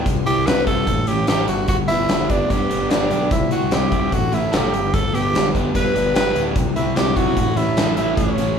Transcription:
0.05 0.23 C2 medium
0.05 0.86 C3 medium
0.05 kick loud
0.05 closed hi-hat medium
0.26 0.43 C2 medium
0.26 0.65 E4 medium
0.26 0.48 G4 loud
0.26 closed hi-hat medium
0.46 0.64 C2 medium
0.46 0.87 C4 medium
0.46 0.66 B4 loud
0.46 snare loud
0.46 closed hi-hat medium
0.67 0.84 C2 medium
0.67 0.87 E4 medium
0.67 1.10 A4 loud
0.67 kick medium
0.67 closed hi-hat medium
0.86 1.05 A1 medium
0.86 1.48 A2 medium
0.86 kick medium
0.86 closed hi-hat medium
1.07 1.25 A1 medium
1.07 1.48 C#4 medium
1.07 1.28 G4 loud
1.07 closed hi-hat medium
1.27 1.45 A1 medium
1.27 1.48 G4 loud
1.27 1.49 A4 medium
1.27 snare loud
1.27 closed hi-hat medium
1.47 1.65 G1 loud
1.47 1.68 G2 medium
1.47 1.67 F#4 medium
1.47 closed hi-hat medium
1.68 1.86 G1 medium
1.68 2.70 G2 medium
1.68 1.78 F#4 loud
1.68 kick loud
1.68 closed hi-hat medium
1.88 2.06 G1 medium
1.88 2.29 B3 medium
1.88 2.31 E4 loud
1.88 closed hi-hat medium
2.08 2.43 G1 medium
2.08 3.12 G3 medium
2.08 snare medium
2.08 closed hi-hat medium
2.30 2.69 B3 medium
2.30 2.52 D4 medium
2.30 kick medium
2.30 closed hi-hat medium
2.50 2.67 G2 medium
2.50 3.11 D4 medium
2.50 2.92 G4 loud
2.50 kick medium
2.50 closed hi-hat medium
2.69 2.87 G1 medium
2.69 3.31 B3 medium
2.69 closed hi-hat medium
2.90 3.08 G1 medium
2.90 3.31 D4 medium
2.90 3.31 G4 medium
2.90 snare loud
2.90 closed hi-hat medium
3.11 3.28 B1 medium
3.11 3.32 D4 medium
3.11 closed hi-hat medium
3.31 3.48 C2 medium
3.31 4.11 C3 medium
3.31 3.51 E4 medium
3.31 kick loud
3.31 closed hi-hat medium
3.51 3.69 C2 medium
3.51 3.90 E4 medium
3.51 3.75 F#4 medium
3.51 closed hi-hat medium
3.71 3.89 C2 medium
3.71 4.12 C4 medium
3.71 4.15 G4 medium
3.71 snare loud
3.71 closed hi-hat medium
3.91 4.09 C2 medium
3.91 4.12 E4 medium
3.91 kick medium
3.91 closed hi-hat medium
4.11 4.30 A1 medium
4.11 4.73 A2 medium
4.11 4.36 F#4 medium
4.11 kick medium
4.11 closed hi-hat medium
4.32 4.50 A1 medium
4.32 4.73 C#4 medium
4.32 4.57 E4 medium
4.32 closed hi-hat medium
4.52 4.70 F#1 medium
4.52 4.96 G4 medium
4.52 4.73 A4 medium
4.52 snare loud
4.52 closed hi-hat medium
4.73 4.90 G1 medium
4.73 4.92 G2 medium
4.73 closed hi-hat medium
4.94 5.11 G1 medium
4.94 5.95 G2 medium
4.94 5.16 A4 loud
4.94 kick loud
4.94 closed hi-hat medium
5.13 5.31 G1 medium
5.13 5.53 B3 medium
5.13 5.48 G4 loud
5.13 closed hi-hat medium
5.34 5.68 G1 loud
5.34 6.35 G3 medium
5.34 snare loud
5.34 closed hi-hat medium
5.54 5.93 B3 medium
5.54 kick medium
5.54 closed hi-hat medium
5.74 5.92 G2 medium
5.74 6.34 D4 medium
5.74 6.13 B4 loud
5.74 kick medium
5.74 closed hi-hat medium
5.95 6.12 G1 medium
5.95 6.55 B3 medium
5.95 closed hi-hat medium
6.15 6.32 G1 medium
6.15 6.55 G4 medium
6.15 6.44 B4 loud
6.15 snare loud
6.15 closed hi-hat medium
6.35 6.57 D1 medium
6.35 6.55 D4 medium
6.35 closed hi-hat medium
6.56 6.73 C2 loud
6.56 7.36 C3 medium
6.56 kick loud
6.56 closed hi-hat medium
6.76 6.93 C2 medium
6.76 7.16 E4 medium
6.76 6.98 E4 medium
6.76 closed hi-hat medium
6.96 7.13 C2 loud
6.96 7.37 C4 medium
6.96 7.17 G4 medium
6.96 snare loud
6.96 closed hi-hat medium
7.16 7.37 B1 medium
7.16 7.56 E4 medium
7.16 7.59 F#4 medium
7.16 kick medium
7.16 closed hi-hat medium
7.36 7.54 A1 medium
7.36 8.17 A2 medium
7.36 kick medium
7.36 closed hi-hat medium
7.56 7.74 A1 medium
7.56 8.38 C#4 medium
7.56 7.96 E4 loud
7.56 closed hi-hat medium
7.77 7.94 A1 loud
7.77 8.59 A4 medium
7.77 snare loud
7.77 closed hi-hat medium
7.97 8.15 A1 medium
7.97 8.16 E4 medium
7.97 8.59 E4 medium
7.97 closed hi-hat medium
8.17 8.34 A1 loud
8.17 8.59 A2 medium
8.17 8.59 C#4 medium
8.17 kick loud
8.17 closed hi-hat medium
8.38 8.55 A1 medium
8.38 8.59 C#4 medium
8.38 closed hi-hat medium

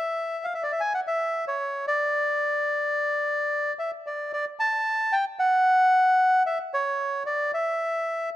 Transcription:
0.00 0.46 E5 medium
0.44 0.53 F5 medium
0.54 0.63 E5 medium
0.63 0.72 D5 medium
0.72 0.81 E5 medium
0.81 0.93 G#5 medium
0.94 1.00 F#5 medium
1.07 1.45 E5 medium
1.48 1.85 C#5 medium
1.88 3.73 D5 medium
3.79 3.91 E5 medium
4.07 4.32 D5 medium
4.33 4.45 D5 medium
4.60 5.15 A5 medium
5.12 5.25 G5 medium
5.39 6.43 F#5 medium
6.46 6.58 E5 medium
6.74 7.23 C#5 medium
7.26 7.51 D5 medium
7.54 8.30 E5 medium

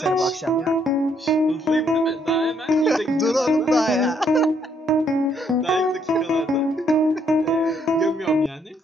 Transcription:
0.06 0.27 F#4 medium
0.47 0.58 E4 medium
0.67 0.77 E4 medium
0.86 1.07 C#4 medium
1.28 1.49 D#4 medium
1.67 1.78 D#4 medium
1.88 2.08 E4 medium
2.28 2.49 E4 medium
2.69 2.89 D#4 medium
3.08 3.29 C#4 medium
3.47 3.58 D#4 medium
3.68 3.78 D#4 medium
3.88 4.09 B3 medium
4.27 4.48 D#4 medium
4.89 4.99 D#4 medium
5.08 5.29 C#4 medium
5.49 5.60 B3 medium
5.69 5.90 F#4 medium
6.09 6.19 E4 medium
6.29 6.40 E4 medium
6.49 6.70 C#4 medium
6.88 7.09 D#4 medium
7.28 7.39 D#4 medium
7.48 7.69 E4 medium
7.87 8.09 E4 medium
8.27 8.46 D#4 medium

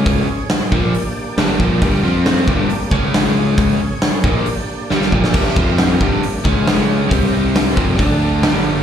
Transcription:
0.00 0.24 C#2 medium
0.00 0.27 C#3 medium
0.00 0.27 G#3 medium
0.00 0.28 C#4 medium
0.00 0.71 C#4 medium
0.00 0.71 G#4 medium
0.00 0.70 C#5 medium
0.06 kick loud
0.06 open hi-hat medium
0.49 snare loud
0.49 open hi-hat medium
0.71 0.92 A#1 loud
0.71 0.93 A#2 medium
0.71 0.94 F3 medium
0.71 2.03 A#3 medium
0.71 0.94 A#3 loud
0.71 2.02 D4 medium
0.71 2.02 G4 medium
0.71 2.02 D5 medium
0.71 kick loud
0.93 muted fingered electric bass stroke soft
0.93 muted overdriven electric guitar stroke medium
0.93 open hi-hat medium
1.37 1.58 G1 medium
1.37 1.59 G2 medium
1.37 1.60 D3 medium
1.37 1.60 G3 medium
1.37 snare loud
1.37 open hi-hat medium
1.60 1.80 A#1 medium
1.60 1.81 A#2 medium
1.60 1.82 F3 medium
1.60 1.82 A#3 medium
1.60 kick medium
1.82 2.02 G1 medium
1.82 2.03 G2 medium
1.82 2.03 D3 loud
1.82 2.04 G3 loud
1.82 kick loud
1.82 open hi-hat medium
2.03 2.44 F2 medium
2.03 2.47 F3 medium
2.03 2.48 C4 medium
2.03 2.48 F4 medium
2.03 2.48 F4 loud
2.03 2.48 C5 medium
2.26 snare loud
2.26 open hi-hat medium
2.47 2.68 G1 medium
2.47 2.69 G2 medium
2.47 2.70 D3 medium
2.47 2.70 G3 loud
2.47 2.92 A#3 medium
2.47 2.92 D4 medium
2.47 2.92 G4 medium
2.47 2.92 D5 medium
2.47 kick loud
2.69 muted overdriven electric guitar stroke medium
2.69 muted fingered electric bass stroke soft
2.69 open hi-hat medium
2.90 3.76 C#2 medium
2.90 3.79 C#3 medium
2.90 3.79 G#3 medium
2.90 4.22 C#4 medium
2.90 3.80 C#4 medium
2.90 4.22 G#4 medium
2.90 4.22 C#5 medium
2.90 kick medium
3.14 snare loud
3.14 open hi-hat medium
3.58 kick loud
3.58 open hi-hat medium
4.02 snare loud
4.02 open hi-hat medium
4.24 4.45 A#1 loud
4.24 4.45 A#2 medium
4.24 4.46 F3 medium
4.24 4.46 A#3 medium
4.24 4.39 B3 medium
4.24 4.39 D#4 medium
4.24 4.39 G#4 medium
4.24 4.39 D#5 medium
4.24 kick loud
4.40 5.56 A#3 medium
4.40 5.56 D4 medium
4.40 5.56 G4 medium
4.40 5.56 D5 medium
4.46 muted fingered electric bass stroke soft
4.46 muted overdriven electric guitar stroke medium
4.46 open hi-hat medium
4.90 5.11 G1 medium
4.90 5.12 G2 medium
4.90 5.12 D3 medium
4.90 5.12 G3 medium
4.90 snare medium
5.01 snare medium
5.12 5.33 A#1 medium
5.12 5.34 A#2 medium
5.12 5.34 F3 medium
5.12 5.34 A#3 medium
5.12 kick medium
5.24 snare medium
5.34 5.55 G1 medium
5.34 5.56 G2 medium
5.34 5.56 D3 medium
5.34 5.56 G3 loud
5.34 kick loud
5.34 open hi-hat medium
5.34 crash medium
5.56 5.98 F2 medium
5.56 6.00 F3 medium
5.56 6.01 C4 loud
5.56 6.01 C4 medium
5.56 6.01 F4 medium
5.56 6.01 F4 loud
5.56 6.01 C5 medium
5.56 kick loud
5.78 snare loud
5.78 open hi-hat medium
6.00 6.21 G1 loud
6.00 6.21 G2 medium
6.00 6.23 D3 medium
6.00 6.23 G3 medium
6.00 6.45 A#3 medium
6.00 6.45 D4 medium
6.00 6.45 G4 medium
6.00 6.45 D5 medium
6.00 kick medium
6.22 muted fingered electric bass stroke soft
6.22 muted overdriven electric guitar stroke medium
6.22 open hi-hat medium
6.44 7.07 C#2 medium
6.44 7.08 C#3 medium
6.44 7.09 G#3 medium
6.44 7.10 C#4 medium
6.44 7.11 C#4 medium
6.44 7.10 G#4 medium
6.44 7.11 C#5 medium
6.44 kick loud
6.67 snare loud
6.67 open hi-hat medium
7.09 7.73 C2 medium
7.09 7.75 C3 medium
7.09 7.76 G3 loud
7.09 7.76 C4 medium
7.09 7.77 C4 medium
7.09 7.77 G4 medium
7.09 7.77 C5 medium
7.09 kick loud
7.09 open hi-hat medium
7.55 snare loud
7.55 open hi-hat medium
7.76 7.97 F1 medium
7.76 7.98 F2 medium
7.76 7.99 C3 medium
7.76 7.99 F3 loud
7.76 kick medium
7.98 8.40 D2 medium
7.98 8.42 D3 medium
7.98 8.42 A3 loud
7.98 8.43 D4 loud
7.98 8.42 D4 medium
7.98 8.43 A4 medium
7.98 8.43 D5 medium
7.98 kick loud
7.98 open hi-hat medium
8.42 8.82 G1 loud
8.42 8.82 G2 medium
8.42 8.82 D3 medium
8.42 8.82 G3 medium
8.42 8.82 A#3 medium
8.42 8.82 D4 medium
8.42 8.82 G4 medium
8.42 8.82 D5 medium
8.42 snare loud
8.42 open hi-hat medium

